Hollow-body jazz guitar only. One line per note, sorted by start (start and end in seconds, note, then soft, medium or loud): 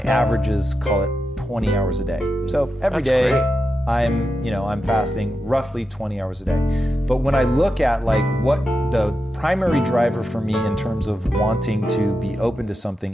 0.07 3.25 D4 medium
0.07 0.81 C5 medium
0.07 0.88 E5 loud
0.86 1.60 G4 medium
0.86 1.60 C5 loud
1.66 2.15 G4 medium
1.66 2.15 B4 medium
2.20 2.95 F4 medium
2.20 2.95 A4 medium
3.30 4.03 C5 medium
3.30 4.10 E5 loud
4.03 6.46 E3 soft
4.03 6.47 A#3 medium
4.08 6.48 C#4 medium
4.88 5.63 G4 medium
4.88 5.63 A#4 medium
6.49 8.08 A3 soft
6.49 8.09 D4 medium
7.32 8.06 A4 medium
7.32 8.12 C5 medium
8.09 9.68 A3 soft
8.09 9.69 D4 soft
8.09 8.61 G4 medium
8.09 8.60 B4 medium
8.66 9.40 F4 medium
8.66 9.40 A4 medium
9.67 11.27 F#3 medium
9.67 11.28 B3 medium
9.67 10.53 E4 medium
9.72 10.52 A4 medium
10.53 11.26 A4 medium
10.53 11.33 C#5 medium
11.32 11.79 G4 medium
11.32 11.83 B4 medium
11.82 12.81 A3 soft
11.82 12.81 D#4 soft
11.82 12.59 F4 medium
11.82 12.81 G4 soft
11.88 12.60 A4 medium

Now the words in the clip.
averages call it 20 hours a day. Hmm. So every That's day, great. I'm, you know, I'm fasting roughly 20 hours a day. But when I look at like what the primary driver for me in terms of wanting to be open to something